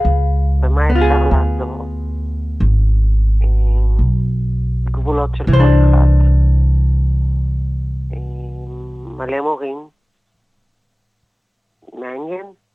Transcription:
Already playing: G#4 B4 F5
0.05 C#2
0.90 B3
0.95 F4
1.01 G#4
1.31 D2
2.60 G#1
3.99 B1
5.47 C2 E3
5.53 C5
5.60 D4

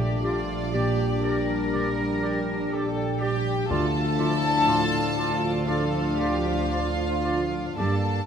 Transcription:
Already playing: A#1 A#2 G3 A3 D4 G4 D5
0.00 G3
0.23 F4 G4 D5
0.50 D5
0.73 A#2 G3 G4 D5
0.99 G5
1.22 G4 A#4 D5
1.49 D5
1.73 A#2 G4 D5
2.00 G3
2.22 G4 D5
2.48 D5
2.72 G4 A4 D5
2.97 G5
3.20 G4 D5 G5
3.46 D5
3.69 D2 D3 F3 D4 F4 A4 D5 A5
3.95 A3
4.18 F3 E4 F4 D5
4.43 D5
4.67 A2 F4 D5
4.92 F5
5.17 F4 A4 D5
5.43 D5
5.66 F3 D4 F4 A4 D5 F5
5.94 A3
6.19 F4 G4 D5
6.46 D5
6.71 F4 A4 D5
6.98 F5
7.24 F4 A4 D5
7.51 D5
7.78 G2 A#3 D4 G4 A4 D5 A5
8.07 A#3

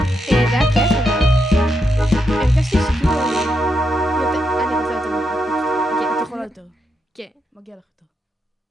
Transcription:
Already playing: A#4
0.00 F#2, high conga, long guiro
0.30 A#1 D#4 F#4 G#4 A#4, high conga, short guiro
0.46 short guiro
0.60 G#1 D#5, high conga, long guiro
0.76 D#4 G#4 B4 F5, high conga
0.91 D#4 G#4 A#4, high conga, short guiro
1.06 D#4 G#4 B4 D#5, high conga, short guiro
1.21 B1 D#5, high conga, long guiro
1.52 D#2 D#4 G#4 D5, high conga, short guiro
1.68 short guiro
1.82 G#1, high conga, long guiro
1.98 D#4 G#4 B4
2.12 D#4 G#4 B4, high conga, short guiro
2.27 D#4 G#4 B4, high conga, short guiro
2.42 B1, high conga, long guiro
2.74 F2 D#4 G#4 B4, high conga, short guiro
2.88 D#2, short guiro
3.03 D#2 D#4 F#4 A#4, low conga, long guiro

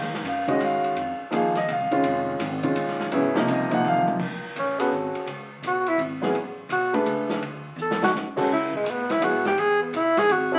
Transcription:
0.00 D#2, snare
0.11 C2, snare
0.23 F#2, hi-hat pedal, ride
0.28 F5
0.48 D#3 G#3 C#4 F#4 D#5, kick, ride
0.59 G#2, hi-hat pedal, ride
0.64 F5
0.82 muted upright bass stroke, ride
0.95 F2, ride
1.19 muted upright bass stroke
1.31 D#2 F3 A#3 D#4 G#4, hi-hat pedal, ride
1.35 F5
1.55 D#5, snare, ride
1.68 C2 F5, hi-hat pedal, ride
1.80 G#1
1.91 F1 D#3 G#3 C#4 F4, ride
2.03 F1, ride
2.39 G#1, snare, hi-hat pedal, ride
2.63 D#3 G#3 C#4 F4, kick, ride
2.76 A#1, hi-hat pedal, ride
2.88 snare
3.00 snare
3.12 G#1 C#3 F#3 B3 E4, ride
3.34 C3 F3 A#3 D#4 A#4, snare
3.47 C2, hi-hat pedal, ride
3.51 D#5
3.70 C3 F3 A#3 D#4 F#5, kick, ride
3.84 D#2 F5, hi-hat pedal, high tom
3.96 high tom
4.08 high tom
4.19 C#2, kick, crash
4.56 A1 C#4, hi-hat pedal, ride
4.78 B3 C#4 F#4 G#4 A4, ride
4.91 G#1, hi-hat pedal
5.15 ride
5.26 C#2, ride
5.62 B1, hi-hat pedal, ride
5.67 F#4
5.86 E4, ride
5.98 G#1, ride
6.22 F#3 B3 E4 G#4, snare
6.33 A1, ride
6.69 B1 F#4, hi-hat pedal, ride
6.93 A3 D4 G#4 B4, ride
7.06 C#2, hi-hat pedal, ride
7.30 snare
7.41 D2, ride
7.76 E2, hi-hat pedal
7.82 A4
7.91 snare
8.03 F#4, snare
8.11 F#2, snare
8.36 G#3 C#4 F#4 A4, kick, crash
8.48 C#3
8.53 E4
8.73 G#3, muted upright bass stroke, kick
8.84 A2, hi-hat pedal, ride
8.90 B3
9.10 E4, snare, ride
9.20 G#2 F#3 B3 E4 G#4, hi-hat pedal, ride
9.24 F#4
9.45 G4, snare, ride
9.57 E2 G#4, ride
9.83 B3
9.93 B1 E4, hi-hat pedal, ride
10.17 G#4, snare, ride
10.28 G#1 F#4, ride
10.52 G#3 C#4 E4 F#4 A4

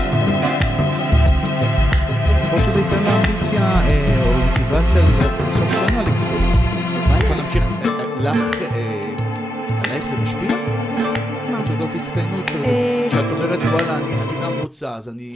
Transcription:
Already playing: C3 D3 F3 C4 F4 E5
0.12 mid tom, low conga, shaker
0.27 high conga, low conga, shaker
0.42 D3 C4, closed hi-hat
0.46 F4 E5, shaker
0.60 finger snap, kick, closed hi-hat, mid tom, shaker
0.78 high bongo, high conga, low conga
0.95 shaker
1.11 D2, closed hi-hat, mid tom, shaker
1.26 C2, kick, closed hi-hat, shaker
1.43 closed hi-hat, high conga
1.61 mid tom, shaker
1.77 A1, closed hi-hat, shaker
1.92 C2, finger snap, kick, closed hi-hat, high conga, shaker
2.09 mid tom, high bongo
2.25 D2, shaker
2.43 high conga, shaker
2.57 C3 F3 A3 C4 A4 E5, kick, closed hi-hat, mid tom, shaker
2.75 low conga, shaker
2.91 high conga, low conga, shaker
3.05 F3 C4, closed hi-hat, mid tom, shaker
3.10 A4 E5
3.24 finger snap, kick, closed hi-hat, shaker
3.40 high conga, low conga
3.57 mid tom, shaker
3.74 F1, closed hi-hat, shaker
3.90 kick, closed hi-hat, shaker
4.07 closed hi-hat, mid tom, high conga
4.23 F1, shaker
4.40 F1, closed hi-hat, shaker
4.56 finger snap, kick, closed hi-hat, mid tom, high conga, shaker
4.73 A1, high bongo
4.89 F2, shaker
5.06 F1, mid tom, high conga, shaker
5.20 F3 C4 F4 A4 E5, kick, closed hi-hat, shaker
5.39 closed hi-hat, low conga, shaker
5.55 mid tom, high conga, low conga, shaker
5.69 F3 C4
5.73 A4 E5, finger snap, closed hi-hat, shaker
5.88 finger snap, kick, closed hi-hat, shaker
6.06 closed hi-hat, mid tom, high bongo, high conga, low conga, shaker
6.22 shaker
6.38 F1, closed hi-hat, shaker
6.54 C2, kick, closed hi-hat, mid tom, shaker
6.72 closed hi-hat, high conga, shaker
6.89 shaker
7.05 C2, closed hi-hat, mid tom, shaker
7.20 C2, finger snap, kick, closed hi-hat, high conga, shaker
7.38 closed hi-hat, high bongo, shaker
7.53 F1, mid tom, shaker
7.70 high conga, shaker
7.84 D3 A#3 C4 A4 C5 D5, closed hi-hat
8.19 mid tom
8.33 A#3 A4
8.37 C5 D5
8.53 finger snap, closed hi-hat
8.70 mid tom
9.03 closed hi-hat
9.18 closed hi-hat, mid tom
9.36 closed hi-hat
9.69 closed hi-hat, mid tom
9.84 finger snap, closed hi-hat
10.02 closed hi-hat
10.17 mid tom
10.49 A#3 A4 C5 D5, closed hi-hat
10.67 mid tom
10.97 A#3 A4
11.02 C5 D5
11.15 finger snap, closed hi-hat, mid tom
11.66 closed hi-hat, mid tom
11.82 closed hi-hat
11.99 closed hi-hat
12.15 mid tom
12.32 closed hi-hat
12.48 finger snap, closed hi-hat
12.65 closed hi-hat, mid tom
13.12 C3 A#3 E4 C5 D5, closed hi-hat, mid tom
13.60 C3 A#3, mid tom
13.65 E4 D5
13.79 finger snap, closed hi-hat
14.12 mid tom
14.30 closed hi-hat
14.45 closed hi-hat
14.63 closed hi-hat, mid tom

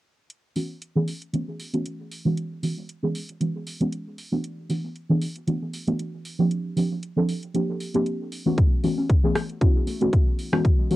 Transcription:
0.30 closed hi-hat
0.56 E3 A3 B3 C#4 F#4, open hi-hat
0.82 closed hi-hat
0.96 E3 A3 B3 C#4 G#4
1.08 open hi-hat
1.22 closed hi-hat
1.33 E3 A3 B3 C#4 F#4, closed hi-hat
1.60 open hi-hat
1.73 E3 A3 B3 C#4 F#4, closed hi-hat
1.85 closed hi-hat
2.11 open hi-hat
2.25 E3 G#3 B3 C#4 F#4
2.37 closed hi-hat
2.63 E3 G#3 B3 C#4 F#4, open hi-hat
2.89 closed hi-hat
3.02 E3 G#3 B3 C#4 G#4
3.15 open hi-hat
3.29 closed hi-hat
3.40 E3 G#3 B3 C#4 F#4, closed hi-hat
3.66 open hi-hat
3.80 E3 G#3 B3 C#4 F#4, closed hi-hat
3.92 closed hi-hat
4.18 open hi-hat
4.32 E3 A3 B3 D4 F#4
4.44 closed hi-hat
4.70 E3 A3 B3 D4 F#4, open hi-hat
4.96 closed hi-hat
5.09 E3 A3 B3 D4 G#4
5.22 open hi-hat
5.36 closed hi-hat
5.47 E3 A3 B3 D4 F#4, closed hi-hat
5.73 open hi-hat
5.87 E3 A3 B3 D4 F#4, closed hi-hat
5.99 closed hi-hat
6.25 open hi-hat
6.39 F3 A#3 C4 D4 G4
6.51 closed hi-hat
6.76 F3 A#3 C4 D4 G4, open hi-hat
7.03 closed hi-hat
7.16 F3 A#3 C4 D4 A4
7.29 open hi-hat
7.43 closed hi-hat
7.54 F3 A#3 C4 D4 G4, closed hi-hat
7.80 open hi-hat
7.94 F3 A#3 C4 D4 G4, closed hi-hat
8.06 closed hi-hat
8.32 open hi-hat
8.46 E3 A3 B3 C#4 F#4
8.58 A3, kick, closed hi-hat
8.83 E3 A3 B3 C#4 F#4, open hi-hat
8.98 C#4
9.10 kick, closed hi-hat
9.23 E3 A3 B3 C#4 G#4
9.35 cross-stick, open hi-hat
9.49 closed hi-hat
9.61 E3 A3 B3 C#4 E4 F#4, kick, closed hi-hat
9.87 A3, open hi-hat
10.01 E3 A3 B3 C#4 F#4, closed hi-hat
10.13 A3, kick, closed hi-hat
10.39 open hi-hat
10.52 E3 G#3 B3 C#4 F#4, cross-stick
10.65 kick, closed hi-hat
10.79 G#3
10.90 E3 G#3 B3 C#4 F#4, open hi-hat

